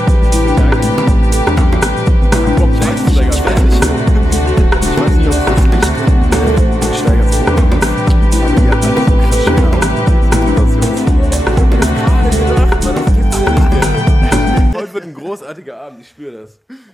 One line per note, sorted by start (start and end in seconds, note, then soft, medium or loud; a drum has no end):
0.00 11.03 C3 medium
0.00 3.03 D4 medium
0.00 3.03 G4 medium
0.00 3.03 B4 medium
0.07 0.21 E3 medium
0.07 kick loud
0.07 shaker medium
0.22 0.53 A1 medium
0.22 high conga medium
0.22 shaker soft
0.32 0.40 E4 loud
0.32 open hi-hat medium
0.32 high conga loud
0.32 shaker medium
0.47 0.57 D4 loud
0.47 shaker soft
0.57 0.91 A2 medium
0.57 0.71 C4 loud
0.57 kick loud
0.57 low bongo medium
0.57 high conga medium
0.57 shaker medium
0.72 cross-stick medium
0.72 shaker soft
0.82 0.96 A3 medium
0.82 open hi-hat loud
0.82 high conga loud
0.82 shaker medium
0.97 1.06 C4 medium
0.97 high bongo loud
0.97 low conga loud
0.97 shaker soft
1.07 1.41 A1 loud
1.07 1.21 A3 medium
1.07 kick loud
1.07 high conga medium
1.07 shaker medium
1.23 shaker soft
1.32 1.46 A4 medium
1.32 open hi-hat medium
1.32 shaker loud
1.47 1.78 E2 medium
1.47 1.57 D4 loud
1.47 cross-stick medium
1.47 low bongo medium
1.47 high conga medium
1.47 shaker soft
1.57 1.71 G3 medium
1.57 kick loud
1.57 high bongo loud
1.57 low conga loud
1.57 shaker medium
1.72 1.81 E3 medium
1.72 low bongo loud
1.72 shaker soft
1.82 1.93 A1 medium
1.82 cross-stick loud
1.82 open hi-hat loud
1.82 low conga medium
1.82 shaker loud
1.97 mid tom medium
1.97 shaker soft
2.06 2.21 E3 medium
2.06 kick loud
2.06 shaker medium
2.22 2.53 A1 medium
2.22 low conga loud
2.22 shaker soft
2.32 2.40 E4 loud
2.32 cross-stick loud
2.32 mid tom loud
2.32 open hi-hat loud
2.32 low bongo loud
2.32 high conga loud
2.32 shaker loud
2.46 2.57 D4 loud
2.46 high conga loud
2.46 shaker soft
2.57 2.91 A2 medium
2.57 2.71 C4 loud
2.57 kick loud
2.57 shaker medium
2.72 shaker soft
2.82 2.96 A3 medium
2.82 mid tom medium
2.82 open hi-hat loud
2.82 high bongo medium
2.82 high conga loud
2.82 shaker medium
2.97 3.06 C4 medium
2.97 open hi-hat medium
2.97 shaker soft
3.07 3.41 D2 loud
3.07 7.03 A3 medium
3.07 9.03 D4 medium
3.07 3.21 D4 medium
3.07 7.03 F#4 medium
3.07 kick loud
3.07 high conga medium
3.07 shaker medium
3.22 shaker soft
3.32 3.46 D5 medium
3.32 open hi-hat medium
3.32 shaker loud
3.47 3.78 A1 medium
3.47 3.57 F#4 loud
3.47 cross-stick medium
3.47 high conga medium
3.47 shaker soft
3.57 3.71 C4 medium
3.57 kick loud
3.57 high bongo loud
3.57 low conga loud
3.57 shaker medium
3.72 3.81 A3 medium
3.72 low bongo medium
3.72 shaker soft
3.82 3.93 D2 medium
3.82 cross-stick loud
3.82 open hi-hat loud
3.82 low conga loud
3.82 shaker loud
3.97 mid tom medium
3.97 shaker soft
4.07 4.21 A3 medium
4.07 kick loud
4.07 shaker medium
4.22 4.53 D2 medium
4.22 high conga loud
4.22 shaker soft
4.32 4.40 A4 loud
4.32 open hi-hat loud
4.32 high conga loud
4.32 shaker loud
4.47 4.56 F#4 loud
4.47 shaker soft
4.57 4.91 D1 medium
4.57 4.71 F#4 loud
4.57 kick loud
4.57 low bongo medium
4.57 high conga medium
4.57 shaker medium
4.72 cross-stick loud
4.72 shaker soft
4.82 4.96 D4 medium
4.82 open hi-hat loud
4.82 high conga loud
4.82 shaker loud
4.97 5.06 F#4 medium
4.97 high bongo loud
4.97 low conga loud
4.97 shaker soft
5.07 5.41 D2 loud
5.07 5.21 D4 medium
5.07 kick loud
5.07 high conga medium
5.07 shaker soft
5.22 shaker soft
5.32 5.46 D5 medium
5.32 open hi-hat medium
5.32 shaker loud
5.47 5.78 A1 medium
5.47 5.57 F#4 loud
5.47 cross-stick medium
5.47 low bongo medium
5.47 high conga medium
5.47 shaker soft
5.57 5.71 C4 medium
5.57 kick loud
5.57 high bongo loud
5.57 low conga loud
5.57 shaker medium
5.72 5.81 A3 medium
5.72 low bongo medium
5.72 shaker soft
5.82 5.93 D2 loud
5.82 cross-stick loud
5.82 open hi-hat medium
5.82 low conga loud
5.82 shaker loud
5.97 mid tom medium
5.97 shaker soft
6.07 6.21 A3 medium
6.07 kick loud
6.07 shaker medium
6.22 6.59 D2 medium
6.22 low conga loud
6.22 shaker soft
6.32 6.46 A4 loud
6.32 cross-stick medium
6.32 mid tom medium
6.32 open hi-hat medium
6.32 low bongo loud
6.32 high conga medium
6.32 shaker medium
6.47 6.53 A4 medium
6.47 high conga medium
6.47 shaker soft
6.57 6.91 A1 medium
6.57 6.65 C5 loud
6.57 kick loud
6.57 shaker medium
6.72 shaker soft
6.82 6.96 F#4 medium
6.82 mid tom medium
6.82 open hi-hat medium
6.82 high bongo medium
6.82 high conga medium
6.82 shaker loud
6.97 7.06 D4 medium
6.97 open hi-hat medium
6.97 shaker soft
7.07 7.41 A1 loud
7.07 7.22 A3 medium
7.07 11.03 G4 medium
7.07 11.03 B4 medium
7.07 kick loud
7.07 high conga medium
7.07 shaker medium
7.22 shaker soft
7.32 7.47 A4 medium
7.32 open hi-hat medium
7.32 shaker loud
7.47 7.78 E2 medium
7.47 7.57 D4 loud
7.47 cross-stick medium
7.47 high conga medium
7.47 shaker soft
7.57 7.72 G3 medium
7.57 kick loud
7.57 high bongo loud
7.57 low conga loud
7.57 shaker medium
7.72 7.82 E3 medium
7.72 low bongo loud
7.72 shaker soft
7.82 7.93 A1 medium
7.82 cross-stick loud
7.82 open hi-hat medium
7.82 low conga medium
7.82 shaker medium
7.97 mid tom medium
7.97 shaker soft
8.07 8.22 E3 medium
8.07 kick loud
8.07 shaker soft
8.22 8.53 A1 medium
8.22 high conga medium
8.22 shaker soft
8.32 8.40 E4 loud
8.32 open hi-hat medium
8.32 high conga loud
8.32 shaker medium
8.47 8.57 D4 loud
8.47 shaker soft
8.57 8.91 A2 medium
8.57 8.71 C4 loud
8.57 kick loud
8.57 low bongo medium
8.57 high conga medium
8.57 shaker medium
8.71 cross-stick medium
8.71 shaker soft
8.82 8.96 A3 medium
8.82 open hi-hat medium
8.82 high conga loud
8.82 shaker medium
8.97 9.06 C4 medium
8.97 high bongo medium
8.97 low conga medium
8.97 shaker soft
9.07 9.41 A1 loud
9.07 9.21 A3 medium
9.07 11.05 E4 medium
9.07 kick loud
9.07 high conga medium
9.07 shaker soft
9.22 shaker soft
9.32 9.46 A4 medium
9.32 open hi-hat medium
9.32 shaker loud
9.46 9.78 E2 medium
9.46 9.57 D4 loud
9.46 cross-stick medium
9.46 low bongo medium
9.46 high conga medium
9.46 shaker soft
9.57 9.71 G3 medium
9.57 kick loud
9.57 high bongo loud
9.57 low conga medium
9.57 shaker medium
9.72 9.81 E3 medium
9.72 low bongo medium
9.72 shaker soft
9.82 9.93 A1 loud
9.82 cross-stick loud
9.82 open hi-hat medium
9.82 low conga medium
9.82 shaker medium
9.96 mid tom medium
9.96 shaker soft
10.07 10.21 E3 medium
10.07 kick loud
10.07 shaker medium
10.22 10.53 A1 medium
10.22 low conga medium
10.22 shaker soft
10.32 10.40 E4 loud
10.32 cross-stick medium
10.32 mid tom loud
10.32 open hi-hat medium
10.32 low bongo medium
10.32 high conga medium
10.32 shaker medium
10.47 10.57 D4 loud
10.47 high conga medium
10.47 shaker soft
10.57 10.91 A2 medium
10.57 10.71 C4 loud
10.57 kick loud
10.57 shaker medium
10.71 shaker soft
10.82 10.95 A3 medium
10.82 mid tom medium
10.82 open hi-hat medium
10.82 high bongo medium
10.82 high conga medium
10.82 shaker medium
10.97 11.06 C4 medium
10.97 open hi-hat soft
10.97 shaker soft
11.07 11.41 D2 loud
11.07 13.05 C3 medium
11.07 13.05 A3 medium
11.07 11.21 D4 medium
11.07 13.05 D4 medium
11.07 13.05 F#4 medium
11.07 kick loud
11.07 high conga medium
11.07 shaker medium
11.23 shaker soft
11.32 11.46 D5 medium
11.32 open hi-hat medium
11.32 shaker medium
11.47 11.78 A1 medium
11.47 11.57 F#4 loud
11.47 cross-stick medium
11.47 high conga medium
11.47 shaker soft
11.57 11.71 C4 medium
11.57 kick loud
11.57 high bongo loud
11.57 low conga loud
11.57 shaker medium
11.72 11.81 A3 medium
11.72 low bongo loud
11.72 shaker soft
11.81 11.93 D2 medium
11.81 cross-stick medium
11.81 open hi-hat medium
11.81 low conga loud
11.81 shaker loud
11.97 mid tom medium
11.97 shaker soft
12.07 12.21 A3 medium
12.07 kick loud
12.07 shaker soft
12.22 12.53 D2 medium
12.22 high conga loud
12.22 shaker soft
12.32 12.40 A4 loud
12.32 open hi-hat medium
12.32 high conga medium
12.32 shaker medium
12.47 12.56 F#4 loud
12.47 shaker soft
12.57 12.91 D1 medium
12.57 12.71 F#4 loud
12.57 kick loud
12.57 low bongo medium
12.57 high conga medium
12.57 shaker soft
12.72 cross-stick medium
12.72 shaker soft
12.82 12.96 D4 medium
12.82 open hi-hat medium
12.82 high conga loud
12.82 shaker medium
12.96 13.06 F#4 medium
12.96 high bongo medium
12.96 low conga loud
12.96 shaker soft
13.07 13.41 G1 loud
13.07 13.21 G3 medium
13.07 14.73 A3 medium
13.07 14.73 B3 medium
13.07 14.73 G5 loud
13.07 kick loud
13.07 high conga medium
13.07 shaker medium
13.22 shaker soft
13.32 13.46 G4 medium
13.32 open hi-hat medium
13.32 shaker medium
13.46 13.78 D2 medium
13.46 13.57 B3 loud
13.46 cross-stick medium
13.46 low bongo medium
13.46 high conga medium
13.46 shaker soft
13.57 13.71 F#3 medium
13.57 kick loud
13.57 high bongo loud
13.57 low conga loud
13.57 shaker medium
13.72 13.81 D3 medium
13.72 low bongo medium
13.72 shaker soft
13.82 13.93 G1 medium
13.82 cross-stick loud
13.82 open hi-hat medium
13.82 low conga loud
13.82 shaker medium
13.97 mid tom medium
13.97 shaker soft
14.07 14.21 D3 medium
14.07 kick loud
14.07 shaker medium
14.22 14.53 G1 medium
14.22 low conga loud
14.22 shaker soft
14.32 14.40 D4 loud
14.32 cross-stick medium
14.32 mid tom loud
14.32 open hi-hat medium
14.32 low bongo medium
14.32 high conga loud
14.32 low conga medium
14.32 shaker medium
14.47 14.56 B3 loud
14.47 high conga medium
14.47 shaker soft
14.57 14.73 G1 loud
14.57 14.71 B3 loud
14.57 kick loud
14.57 shaker medium